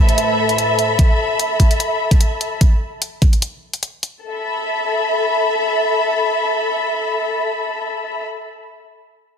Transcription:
Already playing: A2 A3 A4 B4 C5 E5 B5
0.09 closed hi-hat
0.18 closed hi-hat
0.49 closed hi-hat
0.58 closed hi-hat
0.79 closed hi-hat
0.99 kick, closed hi-hat
1.40 closed hi-hat
1.60 kick, closed hi-hat
1.71 closed hi-hat
1.80 closed hi-hat
2.11 kick, closed hi-hat
2.21 closed hi-hat
2.41 closed hi-hat
2.61 kick, closed hi-hat
3.02 closed hi-hat
3.22 kick, closed hi-hat
3.33 closed hi-hat
3.42 closed hi-hat
3.73 closed hi-hat
3.83 closed hi-hat
4.03 closed hi-hat
4.23 A4
4.30 E5
4.36 B5

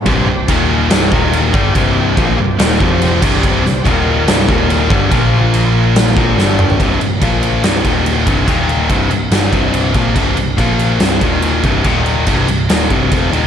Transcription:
0.05 C1 C2 G2 C3 C4 G4 D5, kick, crash
0.26 C1 C2 G2
0.48 D#1 D#2 A#2 D#3 D#4 A#4 F5, kick, crash
0.90 C1 C2 G2 C3 C4 G4 D5, snare, crash
1.11 D#1 D#2 A#2 D#3 D#4 A#4 F5, kick
1.33 crash
1.53 G1 G2 D3 G3 C4 G4 D5, kick
1.75 C1 C2 G2 C3, kick, crash
2.17 A#1 A#2 F3 A#3, kick, crash
2.38 C1 C2 G2
2.58 D#1 D#2 A#2 D#3, snare, crash
2.80 F1 F2 C3 F3 G4, kick
3.02 crash
3.21 C1 C2 G2 C3 D5, kick, crash
3.42 C1 C2 G2 C3, kick, crash
3.64 C1 C2 G2, snare
3.84 D#1 D#2 A#2 D#3 D#4 A#4 F5, kick, crash
4.26 C1 C2 G2 C3 C4 G4 D5, snare, crash
4.47 D#1 D#2 A#2 D#3 D#4 A#4 F5, kick
4.70 crash
4.88 G1 G2 D3 G3 C4 G4 D5, kick
5.11 A#1 A#2 F3 A#3 F4 C5, kick, crash
5.54 crash
5.96 snare, crash
6.16 A#1 A#2 F3 A#3 C4 G4 D5, kick
6.36 G1 G2 D3 G3 D4 A4, snare
6.59 mid tom
6.70 floor tom
6.80 C1 C2 G2 C3, kick, crash
7.01 C1 C2 G2, crash
7.21 A#1 A#2 F3 A#3, kick, crash
7.43 crash
7.63 C1 C2 G2 C3, snare, crash
7.84 D#1 D#2 A#2 D#3, kick, crash
8.06 crash
8.26 C1 C2 G2 C3, kick, crash
8.47 D#1 D#2 A#2 D#3, kick, crash
8.69 crash
8.89 C1 C2 G2 C3, kick, crash
9.10 C1 C2 G2, crash
9.31 G1 G2 D3 G3, snare, crash
9.52 C1 C2 G2 C3, kick, crash
9.74 crash
9.94 A#1 A#2 F3 A#3, kick, crash
10.16 C1 C2 G2 C3, kick, crash
10.36 C1 C2 G2, crash
10.57 A#1 A#2 F3 A#3, kick, crash
10.79 crash
11.00 C1 C2 G2 C3, snare, crash
11.21 D#1 D#2 A#2 D#3, kick, crash
11.42 crash
11.63 C1 C2 G2 C3, kick, crash
11.84 D#1 D#2 A#2 D#3, kick, crash
12.06 crash
12.26 C1 C2 G2 C3, kick, crash
12.48 C1 C2 G2, crash
12.69 D#1 D#2 A#2 D#3, snare, crash
12.90 C1 C2 G2 C3, kick, crash
13.11 F1 F2 C3 F3, kick, crash
13.32 D#1 D#2 A#2 D#3, crash

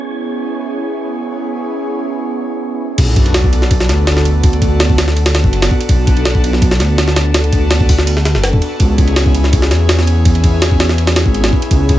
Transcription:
Already playing: C#5 C#6
0.07 B3 C#4 E4 G#4
2.98 B1 B3 D4 F#4 A4, kick, crash, ride, sub drop
3.16 kick, ride
3.26 ride
3.34 snare, ride
3.44 kick
3.53 ride
3.62 snare
3.71 kick, ride
3.80 snare
3.89 D2 B3 D4 F#4 A4, snare, ride
4.07 snare, ride
4.17 snare
4.25 ride
4.43 B3 D4 F#4 A4, kick, ride
4.53 ride
4.62 kick, ride
4.80 snare, ride
4.89 kick
4.98 snare, ride
5.08 snare
5.17 ride
5.26 snare, ride
5.34 B3 D4 F#4 A4, snare, ride
5.44 F#1, kick
5.53 ride
5.62 snare, ride
5.71 kick
5.81 ride
5.89 B1 B3 D4 F#4 A4, kick, ride
6.07 kick, ride
6.17 ride
6.25 snare, ride
6.35 kick
6.44 ride
6.53 snare
6.62 kick, ride
6.71 snare
6.80 D2 B3 D4 F#4 A4, snare, ride
6.98 snare, ride
7.08 snare
7.16 snare, ride
7.34 B3 D4 F#4 A4, snare, ride
7.44 ride
7.53 kick, ride
7.71 snare, ride
7.80 kick
7.89 kick, open hi-hat
7.98 snare
8.07 ride
8.17 snare
8.25 snare, ride
8.35 F#1 B3 D4 F#4 A4, snare
8.44 snare, ride
8.53 kick
8.62 B3 D4 F#4 A4, ride
8.80 C#2 B3 C#4 E4 G#4, kick, ride
8.98 kick, ride
9.08 ride
9.16 snare, ride
9.26 kick
9.35 ride
9.44 snare
9.53 kick, ride
9.62 snare
9.71 E2 B3 C#4 E4 G#4, snare, ride
9.89 snare, ride
9.99 snare
10.07 ride
10.25 B3 C#4 E4 G#4, kick, ride
10.35 ride
10.44 kick, ride
10.62 snare, ride
10.71 kick
10.80 snare, ride
10.89 snare
10.98 ride
11.07 snare, ride
11.16 B3 C#4 E4 G#4, snare, ride
11.26 G#1, kick
11.35 ride
11.44 snare, ride
11.53 kick
11.62 ride
11.71 C#2 B3 C#4 E4 G#4, kick, ride
11.89 kick, ride

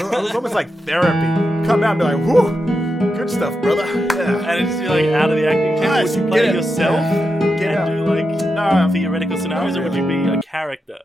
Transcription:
Already playing: E3 G3 E4 E5
1.02 E3
1.35 G#3
1.70 G#4
2.01 B3
2.35 G#3
2.67 B3
3.00 G#3
3.32 B3
3.63 G#4
3.94 B3
4.26 G#3
4.59 B3
4.88 D#3
5.19 A3
5.50 A4
5.82 B3
6.14 A3
6.46 B3
6.77 E3
7.10 G#3
7.41 G#4
7.73 E4
8.06 G#3
8.39 E4
8.70 F#2
9.00 A3
9.30 A4
9.61 C#4
9.92 C#3
10.24 A3

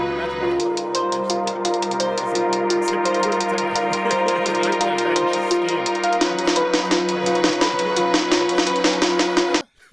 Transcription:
Already playing: C#2 F#3 D#4 B4
0.25 B4
0.42 F4
0.60 G3 D#4 F4 A#4, closed hi-hat
0.77 closed hi-hat
0.95 C5, closed hi-hat
1.12 closed hi-hat
1.30 F4, closed hi-hat
1.47 closed hi-hat
1.65 F4, closed hi-hat
1.74 closed hi-hat
1.82 closed hi-hat
1.91 closed hi-hat
2.00 C5, closed hi-hat
2.18 closed hi-hat
2.35 F4, closed hi-hat
2.53 closed hi-hat
2.70 F4, closed hi-hat
2.88 closed hi-hat
3.05 C5, closed hi-hat
3.14 closed hi-hat
3.23 closed hi-hat
3.32 closed hi-hat
3.40 F4, closed hi-hat
3.58 closed hi-hat
3.75 F4, closed hi-hat
3.93 closed hi-hat
4.10 C5, closed hi-hat
4.28 closed hi-hat
4.46 F4, closed hi-hat
4.55 closed hi-hat
4.63 closed hi-hat
4.72 closed hi-hat
4.81 F4, closed hi-hat
4.98 closed hi-hat
5.16 C5, closed hi-hat
5.33 closed hi-hat
5.51 F4, closed hi-hat
5.68 F4, closed hi-hat
5.86 closed hi-hat
5.95 closed hi-hat
6.04 F5, closed hi-hat
6.13 closed hi-hat
6.21 F#3 C#4 F4 B4, snare, closed hi-hat
6.39 closed hi-hat
6.47 snare
6.56 B4, closed hi-hat
6.74 snare, closed hi-hat
6.91 F4, snare, closed hi-hat
7.09 closed hi-hat
7.26 F4, closed hi-hat
7.35 closed hi-hat
7.44 snare, closed hi-hat
7.53 closed hi-hat
7.61 B4, snare, closed hi-hat
7.79 closed hi-hat
7.96 F4, closed hi-hat
8.14 snare, closed hi-hat
8.32 F4, snare, closed hi-hat
8.49 closed hi-hat
8.58 snare
8.67 B4, closed hi-hat
8.76 closed hi-hat
8.84 snare, closed hi-hat
8.93 closed hi-hat
9.02 F4, snare, closed hi-hat
9.19 snare, closed hi-hat
9.37 F4, snare, closed hi-hat
9.54 snare, closed hi-hat

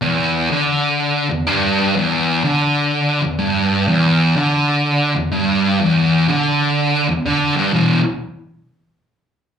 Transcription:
0.02 E2
0.50 D3
1.29 E2
1.47 G2
1.96 E2
2.43 D3
3.22 E2
3.39 G2
3.88 E2
4.36 D3
5.15 E2
5.32 G2
5.81 E2
6.28 D3
7.08 E2
7.25 D3
7.56 G2
7.74 E2 B2 E3

